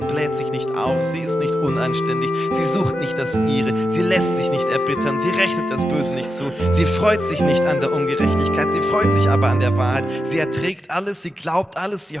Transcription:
0.01 C3 A4
0.66 G4
0.86 E3 C4 C5
1.27 A4
1.67 E3 G4
2.50 E3 C4
2.93 B4
3.33 A2 A4
4.15 F3 C4
4.55 G4
4.95 A3 F4
5.78 F3 C4
6.57 F2 A4
7.19 G4
7.33 D5
7.39 F3 C4 C5
7.79 A4
8.19 F2 A3 D4 G4
9.02 G2 B3 D4
9.47 F4
9.92 C3 E4

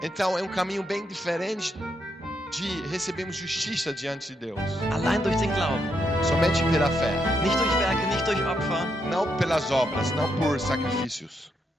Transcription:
0.03 A#3 D4 A#4 D5
0.25 G4
0.47 D2 A4
0.69 A#4
0.90 C4 D4 C5 F#5
1.13 A#4
1.34 C4 D4 A4 F#5
1.58 F#4
1.77 D#2 A#3 G4 A#4 G5
2.00 G4
2.22 D2 A#3 D4 C5 G5
2.47 A#4
2.67 D2 C4 D4 F#4 A5
2.91 A4
3.14 G1 G2 G4
3.62 A#3 D4 G5
4.09 A#3 D4 G5
4.56 G1 G2 G3 G4 G5
4.78 A1 A2 A3 A4 A5
5.01 B1 B2 B3 B4 E5 B5
5.23 A1 A2 A3 A4 A5
5.46 G1 G2 G3 G4 D5 G5
5.69 D2 D3 D4 D5
5.91 E1 E2 G2 E3 E4 B4 E5
6.36 E5
7.23 C2 E3 G3 A3 E4 G4 A4 G5 E6
7.46 C2 E3 A3 C4 E4 A4 C5 C6
7.68 C2 E3 A3 B3 E4 A4 B4 B5
7.89 C2 E3 A3 E4 A4 A5
8.11 C2 E3 G3 A3 E4 G4 A4 G5 E6
8.33 C2 E3 G3 A3 E4 G4 A4 G5
8.56 D2 D3 G3 A3 D4 G4 A4 D5 G5 D6
8.80 D2 D3 A3 D4 A4
9.01 D2 D3 F#3 A3 D4 F#4 A4 D5 F#5 D6
9.26 D2 D3 A3 D4 A4 F#5
9.48 D2 D3 G3 A3 D4 G4 A4 E5 G5
9.60 A3 A4 A5
9.72 D2 D3 A3 B3 D4 A4 B4 D5 B5
9.82 C4 C5
9.86 C6
9.93 G1 G2 D3 B3 D4 G4 B4 D6
9.98 B5
10.05 G2 B3 D4
10.09 D3 B3
10.16 G1 G2 D3 G3 B3 C4 C5 C6 D6
10.27 G2 D4 G4
10.32 D3 B3
10.39 G1 G2 D3 B3 D4 D5 D6
10.50 G2 D3 G3 B3
10.61 G1 G2 D3 B3 C4 D4 G4 C5 C6 D6
10.83 G1 G2 D3 G3 B3 B4 B5 D6
10.94 G2 D3 B3 D4 G4

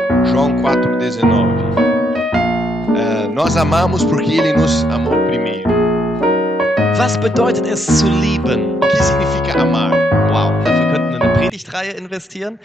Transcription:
Already playing: C#5
0.10 B1
0.66 F#3 B3 D#4 B4
1.23 F#1 A#2 A#4
1.76 A#3 B3 D#4 C#5
2.15 D#5
2.32 A#1 F5
2.87 G#3 A#3 D4
3.44 F1
3.99 G#3 A#3 D4
4.38 C#5
4.55 D#2
5.06 C#4 A4
5.10 F#3 D#4 A#4
5.65 A#1
5.69 G#4
6.20 F#3 C#4 D#4 A#4
6.60 C#5
6.77 G#2 D#5
7.34 F#3 G#3 C4
7.88 D#2 D#3
8.43 F#3 G#3 C4
8.82 C#5
8.99 C#2
9.54 E3 B3 C#4 B4
9.92 C#5
10.11 G#1 G#2
10.65 E3 B3 C#4 D#5
11.21 A#1 C#5

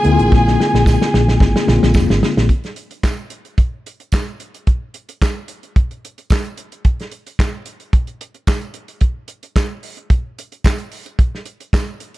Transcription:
Already playing: G#4 G#5
0.02 D2 D3 G#3 A#3 C4 E4, closed hi-hat
0.12 F4
0.19 A1, closed hi-hat
0.32 A#1, kick, snare
0.48 snare
0.60 snare
0.74 A#1, snare
0.86 kick, snare, tambourine
1.02 snare
1.14 A#1, snare
1.28 snare
1.40 G#1, kick, snare
1.56 snare
1.66 A#1 D3 G#3 A#3 C4 F4, snare
1.82 A#1, snare
1.94 F1, kick, snare, tambourine
2.10 G#1, snare
2.23 snare
2.37 A#1, snare
2.49 kick, closed hi-hat
2.64 snare, closed hi-hat
2.76 closed hi-hat
2.91 closed hi-hat
3.03 kick, snare, clap, tambourine
3.30 closed hi-hat
3.45 closed hi-hat
3.58 kick, closed hi-hat
3.86 closed hi-hat
4.00 closed hi-hat
4.12 kick, snare, clap, tambourine
4.40 closed hi-hat
4.54 closed hi-hat
4.67 kick, closed hi-hat
4.94 closed hi-hat
5.09 closed hi-hat
5.22 kick, snare, clap, tambourine
5.48 closed hi-hat
5.63 closed hi-hat
5.76 kick, closed hi-hat
5.91 closed hi-hat
6.05 closed hi-hat
6.18 closed hi-hat
6.30 kick, snare, clap, tambourine
6.44 closed hi-hat
6.57 closed hi-hat
6.72 closed hi-hat
6.85 kick, closed hi-hat
6.99 snare, closed hi-hat
7.11 closed hi-hat
7.26 closed hi-hat
7.39 kick, snare, clap, tambourine
7.65 closed hi-hat
7.80 closed hi-hat
7.93 kick, closed hi-hat
8.07 closed hi-hat
8.21 closed hi-hat
8.34 closed hi-hat
8.47 kick, snare, clap, tambourine
8.61 closed hi-hat
8.74 closed hi-hat
8.88 closed hi-hat
9.01 kick, closed hi-hat
9.28 closed hi-hat
9.43 closed hi-hat
9.56 kick, snare, clap, tambourine
9.83 open hi-hat
9.97 closed hi-hat
10.10 kick, closed hi-hat
10.38 closed hi-hat
10.52 closed hi-hat
10.64 kick, snare, clap, tambourine
10.78 closed hi-hat
10.91 open hi-hat
11.06 closed hi-hat
11.19 kick, closed hi-hat
11.35 snare
11.45 closed hi-hat
11.60 closed hi-hat
11.73 kick, snare, clap, tambourine
12.00 closed hi-hat
12.14 closed hi-hat

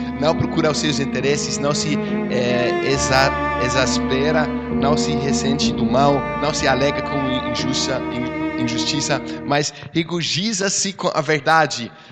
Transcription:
Already playing: D#2 B3
0.31 F3 G#3 B3
0.76 A#3
1.20 D#3 G#3
2.07 F3 G#3 B3
2.49 F4
2.94 D2 D4
3.81 A#3 B3
4.69 D#2 D#3 F#3 A#3
5.62 A#1 D3 G#3 A#3
6.08 D4
6.57 D#2 D4
7.57 D#3 F#3 A#3 D#4
8.59 A#2

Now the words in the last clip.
não procura os seus interesses, não se eh, exa, exaspera, não se ressente do mal, não se alega com injusta, in- injustiça, mas regozija-se com a verdade.